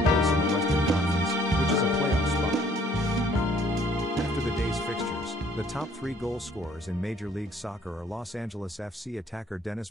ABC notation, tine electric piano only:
X:1
M:4/4
L:1/8
Q:"Swing 16ths" 1/4=73
K:Eb
V:1 name="Tine electric piano"
[F,G,DEB]3 z [G,DE=AB]3 z | [A,DFB]3 z [A,DFB]3 z | [G,EBd]3 z [G,EBd]3 z |]